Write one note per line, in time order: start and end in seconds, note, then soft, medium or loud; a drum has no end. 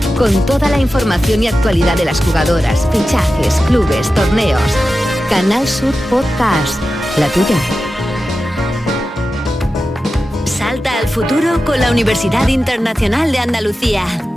0.04 0.30 A#1 loud
0.04 0.23 A#3 loud
0.04 0.23 C#4 loud
0.04 0.23 F4 loud
0.04 0.24 C#5 loud
0.04 kick loud
0.04 closed hi-hat loud
0.04 tambourine medium
0.21 snare soft
0.34 0.86 G#1 medium
0.34 0.53 A#3 loud
0.34 0.53 C#4 loud
0.34 0.53 F4 loud
0.34 0.54 C#5 loud
0.34 closed hi-hat medium
0.63 0.82 A#3 loud
0.63 0.82 C#4 medium
0.63 0.83 F4 medium
0.63 0.83 G4 loud
0.63 snare loud
0.63 closed hi-hat loud
0.63 tambourine loud
0.93 1.32 G#1 medium
0.93 1.11 A#3 medium
0.93 1.12 C#4 medium
0.93 1.12 F4 medium
0.93 1.12 C#5 loud
0.93 closed hi-hat medium
1.09 snare soft
1.22 1.41 A#3 medium
1.22 1.41 C#4 medium
1.22 1.41 F4 medium
1.22 1.42 C#5 loud
1.22 kick loud
1.22 closed hi-hat medium
1.22 tambourine medium
1.51 1.65 A#1 loud
1.51 1.64 F3 medium
1.51 1.70 A#3 medium
1.51 1.64 C#4 medium
1.51 1.71 C#4 medium
1.51 1.71 F4 medium
1.51 1.65 A#4 medium
1.51 1.71 C#5 loud
1.51 kick medium
1.51 closed hi-hat medium
1.66 2.05 C2 medium
1.80 2.37 F3 medium
1.80 2.00 A#3 loud
1.80 2.37 C#4 medium
1.80 2.00 C#4 loud
1.80 2.00 F4 loud
1.80 2.37 A#4 loud
1.80 2.00 C#5 loud
1.80 snare loud
1.80 closed hi-hat loud
1.80 tambourine loud
2.10 2.37 G1 medium
2.10 2.29 A#3 medium
2.10 2.29 C#4 medium
2.10 2.29 F4 medium
2.10 2.30 G#4 loud
2.10 kick medium
2.10 closed hi-hat medium
2.26 snare soft
2.39 2.66 G#1 loud
2.39 2.58 G#3 loud
2.39 2.59 C4 loud
2.39 2.59 D#4 loud
2.39 2.59 C5 loud
2.39 kick loud
2.39 closed hi-hat loud
2.39 tambourine medium
2.56 snare soft
2.68 2.88 G#3 loud
2.68 2.88 C4 loud
2.68 2.88 D#4 medium
2.68 3.62 D#4 medium
2.68 2.88 C5 loud
2.68 closed hi-hat medium
2.84 2.97 G#1 loud
2.98 3.17 G#3 medium
2.98 3.18 C4 medium
2.98 3.18 D#4 medium
2.98 3.18 F4 medium
2.98 snare loud
2.98 closed hi-hat loud
2.98 tambourine loud
3.13 muted fingered electric bass stroke soft
3.13 closed hi-hat medium
3.27 3.53 C2 medium
3.27 3.46 G#3 medium
3.27 3.47 C4 medium
3.27 3.47 D#4 medium
3.27 3.47 C5 medium
3.27 closed hi-hat medium
3.44 snare soft
3.57 3.83 D#2 loud
3.57 3.76 G#3 medium
3.57 3.77 C4 medium
3.57 3.77 D#4 medium
3.57 4.16 G4 loud
3.57 3.77 C5 medium
3.57 closed hi-hat medium
3.57 tambourine medium
3.86 4.13 G#2 loud
3.86 3.99 G#3 medium
3.86 4.05 G#3 medium
3.86 4.06 C4 medium
3.86 3.99 D#4 medium
3.86 4.06 D#4 medium
3.86 4.06 F4 medium
3.86 3.99 C5 medium
3.86 kick medium
3.86 closed hi-hat medium
4.15 4.54 C3 medium
4.15 4.35 G#3 medium
4.15 4.73 G#3 medium
4.15 4.35 C4 medium
4.15 4.35 D#4 medium
4.15 4.73 D#4 medium
4.15 4.76 G#4 loud
4.15 4.36 C5 loud
4.15 4.73 C5 loud
4.15 snare loud
4.15 closed hi-hat loud
4.15 tambourine loud
4.46 4.65 G#3 medium
4.46 4.65 C4 medium
4.46 4.65 D#4 medium
4.46 4.65 C5 medium
4.46 kick loud
4.46 closed hi-hat medium
4.61 4.74 C2 medium
4.74 5.01 G#1 loud
4.74 4.94 G#3 medium
4.74 4.94 C4 medium
4.74 4.94 D#4 medium
4.74 5.63 C5 loud
4.74 4.95 C5 loud
4.74 kick loud
4.74 closed hi-hat loud
4.74 tambourine medium
4.91 snare soft
5.04 5.30 A#1 medium
5.04 5.23 G#3 loud
5.04 5.24 C4 loud
5.04 5.24 D#4 medium
5.04 5.24 C5 loud
5.04 closed hi-hat medium
5.33 5.53 G#3 medium
5.33 5.53 C4 medium
5.33 5.53 D#4 medium
5.33 5.53 C5 medium
5.33 snare loud
5.33 closed hi-hat loud
5.33 tambourine loud
5.49 muted fingered electric bass stroke soft
5.49 closed hi-hat medium
5.63 6.02 C2 medium
5.63 5.82 G#3 medium
5.63 5.82 C4 medium
5.63 5.83 D#4 medium
5.63 5.83 C5 loud
5.63 closed hi-hat medium
5.92 6.11 G#3 loud
5.92 6.11 C4 medium
5.92 6.11 D#4 medium
5.92 6.12 C5 loud
5.92 kick medium
5.92 closed hi-hat medium
5.92 tambourine medium
6.22 6.37 A#1 loud
6.22 6.35 D#3 medium
6.22 6.41 G#3 loud
6.22 6.41 C4 medium
6.22 6.35 C4 medium
6.22 6.41 D#4 medium
6.22 6.35 G#4 medium
6.22 6.41 C5 loud
6.22 kick medium
6.22 closed hi-hat medium
6.37 6.81 C2 medium
6.51 7.08 F3 loud
6.51 6.70 G#3 loud
6.51 6.70 C4 loud
6.51 7.08 C#4 medium
6.51 6.71 D#4 loud
6.51 7.08 A#4 loud
6.51 6.71 C5 loud
6.51 snare loud
6.51 closed hi-hat loud
6.51 tambourine loud
6.81 7.33 A#1 loud
6.81 7.28 A#3 loud
6.81 7.29 C#4 medium
6.81 7.29 F4 medium
6.81 7.29 C#5 loud
6.81 kick loud
6.81 crash medium
7.11 closed hi-hat loud
7.11 tambourine medium
7.27 snare soft
7.38 7.58 A#3 loud
7.38 7.58 C#4 loud
7.38 7.59 F4 loud
7.38 7.59 D#5 loud
7.38 closed hi-hat medium
7.56 7.68 A#1 loud
7.68 7.87 A#3 medium
7.68 7.88 C#4 medium
7.68 7.88 F4 medium
7.68 7.88 C#5 loud
7.68 snare loud
7.68 closed hi-hat loud
7.68 tambourine loud
7.85 muted fingered electric bass stroke soft
7.98 8.25 A#1 medium
7.98 8.17 A#3 medium
7.98 8.17 C#4 medium
7.98 8.17 F4 medium
7.98 8.18 G#4 loud
7.98 closed hi-hat medium
8.15 snare soft
8.27 8.54 F2 medium
8.27 8.46 A#3 medium
8.27 8.47 C#4 medium
8.27 8.47 F4 medium
8.27 8.47 C#5 loud
8.27 closed hi-hat medium
8.27 tambourine medium
8.57 8.96 A#2 loud
8.57 8.70 F3 medium
8.57 8.76 A#3 medium
8.57 8.70 C#4 medium
8.57 8.76 C#4 medium
8.57 8.76 F4 medium
8.57 8.70 A#4 loud
8.57 8.77 C#5 loud
8.57 kick medium
8.57 closed hi-hat medium
8.72 closed hi-hat medium
8.86 9.43 F3 loud
8.86 9.05 A#3 loud
8.86 9.05 C#4 loud
8.86 9.43 C#4 loud
8.86 9.06 F4 loud
8.86 9.43 A#4 loud
8.86 9.06 C#5 loud
8.86 snare loud
8.86 closed hi-hat loud
8.86 tambourine loud
9.16 9.29 A#1 medium
9.16 9.35 A#3 medium
9.16 9.35 C#4 medium
9.16 9.35 F4 medium
9.16 9.36 C#5 loud
9.16 kick medium
9.16 closed hi-hat medium
9.31 9.45 C#2 medium
9.31 snare soft
9.45 9.71 E1 loud
9.45 9.64 G#3 loud
9.45 9.65 D4 loud
9.45 9.65 E4 loud
9.45 9.65 B4 loud
9.45 kick loud
9.45 closed hi-hat loud
9.45 tambourine medium
9.74 10.02 E1 medium
9.74 9.93 G#3 loud
9.74 9.93 D4 loud
9.74 9.94 E4 loud
9.74 9.94 B4 loud
9.74 closed hi-hat medium
10.05 10.23 G#3 loud
10.05 10.23 D4 medium
10.05 10.24 E4 medium
10.05 10.24 B4 loud
10.05 snare loud
10.05 closed hi-hat loud
10.05 tambourine loud
10.19 muted fingered electric bass stroke soft
10.33 10.60 F#1 loud
10.33 10.52 G#3 loud
10.33 10.52 D4 medium
10.33 10.53 E4 medium
10.33 10.53 B4 loud
10.33 closed hi-hat medium
10.50 snare soft
10.63 10.82 G#3 medium
10.63 10.82 D4 medium
10.63 10.82 E4 medium
10.63 10.82 B4 loud
10.91 11.05 E3 medium
10.91 11.10 G#3 medium
10.91 11.11 D4 medium
10.91 11.05 D4 medium
10.91 11.11 E4 medium
10.91 11.05 G#4 medium
10.91 11.11 B4 loud
11.21 11.78 E3 loud
11.21 11.40 G#3 loud
11.21 11.40 D4 loud
11.21 11.78 D4 medium
11.21 11.40 E4 loud
11.21 11.78 G#4 loud
11.21 11.41 G#4 loud
11.50 11.69 G#3 medium
11.50 11.70 D4 medium
11.50 11.70 E4 medium
11.50 11.70 B4 loud
11.80 12.07 A1 loud
11.80 11.99 A3 loud
11.80 11.99 C#4 loud
11.80 11.99 E4 loud
11.80 12.00 C#5 loud
11.80 kick loud
11.80 closed hi-hat loud
11.80 tambourine medium
11.97 snare soft
12.09 12.28 A3 loud
12.09 12.29 C#4 medium
12.09 12.29 E4 medium
12.09 12.47 E4 loud
12.09 12.29 C#5 loud
12.09 closed hi-hat medium
12.25 12.38 A1 loud
12.39 12.47 A3 medium
12.39 12.47 C#4 medium
12.39 12.47 E4 medium
12.39 12.47 G#4 medium
12.39 snare loud
12.39 closed hi-hat loud
12.39 tambourine loud